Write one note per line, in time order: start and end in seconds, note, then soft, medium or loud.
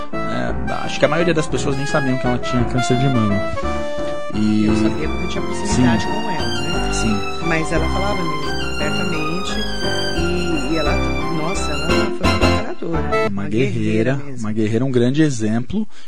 0.12 0.28 A1 soft
0.12 0.28 A2 soft
0.12 0.28 E3 soft
0.12 0.28 A3 soft
0.12 0.28 C#4 soft
0.12 0.38 E4 medium
0.12 0.28 A4 soft
0.12 0.38 E5 medium
0.48 0.63 C2 medium
0.48 0.64 C2 medium
0.48 0.63 C3 soft
0.48 0.63 E3 soft
0.48 0.63 A3 soft
0.48 0.63 C4 soft
0.48 0.64 G4 soft
0.67 1.00 G4 medium
0.67 1.00 G5 medium
0.83 0.99 G1 soft
0.83 0.99 G2 soft
0.83 0.99 E3 soft
0.83 0.99 A3 soft
0.83 0.99 C4 soft
0.83 0.99 G4 soft
1.02 1.18 D4 soft
1.02 1.18 D5 medium
1.19 1.34 C2 soft
1.19 1.34 C3 soft
1.19 1.34 E3 soft
1.19 1.34 A3 soft
1.19 1.34 C4 soft
1.19 1.27 E4 soft
1.19 1.34 G4 soft
1.19 1.27 E5 medium
1.37 1.45 G#1 soft
1.37 1.44 G#1 soft
1.37 1.45 C4 medium
1.37 1.45 C5 medium
1.45 1.49 A1 soft
1.49 1.53 A#1 medium
1.49 1.54 A#1 soft
1.54 1.69 B1 medium
1.54 1.69 B2 medium
1.54 1.69 E3 medium
1.54 1.69 G#3 soft
1.54 1.69 B3 soft
1.54 1.69 G#4 medium
1.72 2.04 G#4 medium
1.72 2.08 G#5 medium
1.89 2.04 B1 soft
1.89 2.03 B2 soft
1.89 2.04 E3 soft
1.89 2.04 G#3 soft
1.89 2.04 B3 soft
1.89 2.04 G#4 soft
2.07 2.23 E4 medium
2.07 2.23 E5 medium
2.24 2.38 B1 soft
2.24 2.39 B1 soft
2.24 2.39 B2 soft
2.24 2.38 E3 soft
2.24 2.38 G#3 soft
2.24 2.39 B3 soft
2.24 2.32 F#4 medium
2.24 2.39 G#4 soft
2.24 2.33 F#5 medium
2.42 2.50 F#1 soft
2.42 2.58 E4 medium
2.42 2.58 E5 medium
2.50 2.54 G1 soft
2.50 2.53 G1 soft
2.54 2.58 G#1 medium
2.54 2.57 G#1 soft
2.58 2.73 A1 medium
2.58 2.73 A2 medium
2.58 2.73 D3 medium
2.58 2.73 F3 soft
2.58 2.73 A3 soft
2.58 2.73 F4 medium
2.77 3.09 F4 medium
2.77 3.12 F5 medium
2.93 3.08 A1 soft
2.93 3.08 A2 soft
2.93 3.08 D3 soft
2.93 3.08 F3 soft
2.93 3.08 A3 soft
2.93 3.08 F4 soft
3.12 3.27 D4 medium
3.12 3.28 D5 medium
3.28 3.43 A1 soft
3.28 3.43 A2 soft
3.28 3.43 C#3 soft
3.28 3.43 E3 soft
3.28 3.43 A3 soft
3.28 3.53 E4 medium
3.28 3.43 E4 soft
3.28 3.53 E5 medium
3.54 3.58 C#4 medium
3.54 3.60 C#5 medium
3.62 3.77 D2 medium
3.62 3.78 D2 medium
3.62 3.77 D3 medium
3.62 3.77 F3 soft
3.62 3.78 A3 soft
3.62 4.30 D4 medium
3.62 3.78 E4 medium
3.62 4.30 D5 medium
3.98 4.13 A1 soft
3.98 4.13 A2 soft
3.98 4.13 D3 soft
3.98 4.13 F3 soft
3.98 4.13 A3 soft
3.98 4.13 E4 soft
4.33 4.48 D2 soft
4.33 4.48 D3 soft
4.33 4.48 F3 soft
4.33 4.48 A3 soft
4.33 4.48 E4 soft
4.33 4.49 F6 medium
4.51 5.03 E6 medium
4.66 5.01 F2 medium
4.66 4.99 C3 soft
4.66 5.01 F3 medium
4.66 5.01 A3 medium
4.66 5.02 A3 medium
4.66 5.01 E4 medium
4.66 5.02 E4 medium
5.01 5.35 C2 soft
5.01 5.33 C3 soft
5.01 5.35 F3 soft
5.01 5.35 A3 soft
5.01 5.36 A3 soft
5.01 5.35 E4 soft
5.01 5.36 E4 soft
5.01 5.37 D6 medium
5.35 5.69 F2 soft
5.35 5.70 F2 soft
5.35 5.68 C3 soft
5.35 5.69 F3 soft
5.35 5.70 A3 soft
5.35 5.69 A3 soft
5.35 5.70 E4 soft
5.35 5.54 C6 medium
5.39 5.70 E4 soft
5.55 6.40 A#5 loud
5.69 6.04 F2 medium
5.69 6.02 D3 medium
5.69 6.04 F3 medium
5.69 6.03 A3 medium
5.69 6.04 A3 medium
5.69 6.04 A#3 medium
5.69 6.04 D4 medium
5.73 6.05 F4 medium
6.03 6.38 F2 soft
6.03 6.36 D3 soft
6.03 6.38 F3 soft
6.03 6.37 A3 soft
6.03 6.38 A3 soft
6.03 6.38 A#3 soft
6.03 6.38 D4 soft
6.07 6.39 F4 soft
6.37 6.72 F2 soft
6.37 6.72 F2 medium
6.37 6.69 D3 soft
6.37 6.72 F3 soft
6.37 6.71 A3 soft
6.37 6.72 A#3 soft
6.37 6.72 D4 soft
6.37 6.72 A4 medium
6.37 6.56 G6 loud
6.41 6.73 F4 soft
6.57 6.89 F6 loud
6.71 7.06 G1 medium
6.71 7.06 G2 medium
6.71 7.04 D3 medium
6.71 7.05 G3 medium
6.71 7.06 B3 medium
6.71 7.06 D4 medium
6.71 7.06 G4 medium
6.75 7.07 G4 medium
6.90 7.06 F6 medium
7.06 7.40 D2 soft
7.06 7.39 D3 soft
7.06 7.40 G3 soft
7.06 7.40 B3 soft
7.06 7.40 D4 soft
7.06 7.41 G4 medium
7.06 7.41 G4 soft
7.06 7.42 E6 loud
7.40 7.74 G1 soft
7.40 7.75 G2 soft
7.40 7.74 D3 soft
7.40 7.74 G3 soft
7.40 7.75 B3 soft
7.40 7.75 D4 soft
7.40 7.75 G4 medium
7.40 7.76 G4 soft
7.40 7.58 D6 medium
7.59 8.46 C6 loud
7.74 8.09 C2 medium
7.74 8.09 C3 medium
7.74 8.08 E3 medium
7.74 8.09 G3 soft
7.74 8.09 C4 medium
7.74 8.09 C4 soft
7.74 8.09 E4 medium
7.74 8.09 G4 medium
7.74 8.10 G4 medium
8.09 8.44 G1 soft
8.09 8.44 G2 soft
8.09 8.42 E3 soft
8.09 8.44 G3 soft
8.09 8.44 C4 soft
8.09 8.45 C4 soft
8.09 8.44 E4 soft
8.09 8.44 G4 medium
8.09 8.45 G4 soft
8.44 8.79 C2 soft
8.44 8.79 C3 soft
8.44 8.78 E3 soft
8.44 8.79 G3 soft
8.44 8.79 C4 soft
8.44 8.79 E4 soft
8.44 8.79 G4 soft
8.44 8.63 G6 loud
8.48 8.80 G4 soft
8.62 9.15 F6 loud
8.79 9.14 G#1 medium
8.79 9.14 G#2 medium
8.79 9.12 D#3 medium
8.79 9.13 G#3 medium
8.79 9.14 G#3 medium
8.79 9.14 C4 medium
8.79 9.14 C4 soft
8.79 9.14 G4 medium
8.83 9.15 G4 medium
9.13 9.48 D#1 soft
9.13 9.48 D#2 soft
9.13 9.45 D#3 soft
9.13 9.47 G#3 soft
9.13 9.48 G#3 soft
9.13 9.48 C4 soft
9.13 9.48 G4 soft
9.13 9.49 G4 soft
9.13 9.50 D#6 medium
9.47 9.82 G#1 soft
9.47 9.82 G#2 soft
9.47 9.81 D#3 soft
9.47 9.81 G#3 soft
9.47 9.82 G#3 soft
9.47 9.82 C4 soft
9.47 9.82 G4 medium
9.47 9.67 G#6 loud
9.51 9.83 G4 soft
9.67 10.18 G6 loud
9.81 10.16 G1 medium
9.81 10.16 G2 medium
9.81 10.14 F3 medium
9.81 10.16 G3 medium
9.81 10.15 B3 medium
9.81 10.16 B3 medium
9.81 10.16 D4 medium
9.81 10.16 F4 medium
9.81 10.17 G4 medium
10.15 10.50 D2 medium
10.15 10.50 D2 soft
10.15 10.50 D3 soft
10.15 10.48 F3 soft
10.15 10.50 G3 soft
10.15 10.49 B3 soft
10.15 10.50 B3 soft
10.15 10.50 D4 soft
10.15 10.50 F4 medium
10.15 10.34 F6 loud
10.19 10.51 G4 soft
10.35 10.51 F6 medium
10.50 10.84 G1 medium
10.50 10.84 G1 soft
10.50 10.84 G2 medium
10.50 10.83 F3 soft
10.50 10.84 G3 medium
10.50 10.84 B3 soft
10.50 10.85 D4 soft
10.50 10.84 F4 medium
10.50 10.68 F6 loud
10.54 10.85 G4 soft
10.70 10.86 E6 loud
10.84 11.18 C2 medium
10.84 11.19 C2 medium
10.84 11.19 C3 medium
10.84 11.17 E3 medium
10.84 11.18 C4 medium
10.84 11.19 C4 medium
10.84 11.19 D4 medium
10.84 11.19 E4 medium
10.84 11.20 G4 medium
10.84 11.21 D6 medium
11.18 11.53 G1 medium
11.18 11.53 G1 soft
11.18 11.53 G2 soft
11.18 11.51 E3 soft
11.18 11.53 C4 soft
11.18 11.53 C4 medium
11.18 11.53 D4 soft
11.18 11.53 E4 medium
11.18 11.54 G4 soft
11.18 11.47 C6 medium
11.48 11.56 D6 medium
11.53 11.87 C2 medium
11.53 11.88 C2 medium
11.53 11.88 C3 soft
11.53 11.87 E3 soft
11.53 11.87 C4 soft
11.53 11.88 D4 soft
11.53 11.88 E4 medium
11.53 11.73 E6 loud
11.57 11.89 G4 soft
11.73 11.88 F6 loud
11.89 12.02 F2 loud
11.89 12.00 F3 medium
11.89 12.00 A3 loud
11.89 12.00 C4 loud
11.89 12.00 E4 loud
11.89 12.00 F4 loud
11.89 12.01 C6 medium
11.89 12.01 E6 medium
11.89 12.00 F6 medium
12.23 12.37 F2 medium
12.23 12.35 F3 medium
12.23 12.35 A3 loud
12.23 12.35 C4 loud
12.23 12.35 C4 medium
12.23 12.35 E4 loud
12.23 12.35 F4 loud
12.23 12.36 C6 medium
12.23 12.36 E6 medium
12.23 12.36 F6 loud
12.41 12.55 F2 medium
12.41 12.52 F3 medium
12.41 12.52 A3 loud
12.41 12.52 C4 loud
12.41 12.52 E4 medium
12.41 12.53 F4 loud
12.41 12.53 C6 medium
12.41 12.53 E6 medium
12.41 12.53 F6 loud
12.93 13.08 D2 medium
12.93 13.09 D2 medium
12.93 13.09 D3 medium
12.93 13.08 E3 medium
12.93 13.08 A3 medium
12.93 13.09 A3 medium
12.93 13.09 D4 medium
12.93 13.09 E4 medium
12.93 13.09 A4 medium
13.12 13.28 E4 medium
13.12 13.28 A4 medium
13.12 13.28 E5 medium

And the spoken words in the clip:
É, acho que a maioria das pessoas nem sabiam que ela tinha câncer de mama. E... Eu sabia porque tinha proximidade Sim. com ela, né? Sim. Mas ela falava mesmo, abertamente. E, e, ela, nossa, ela foi uma batalhadora, né? Uma, uma guerreira, guerreira uma guerreira, um grande exemplo.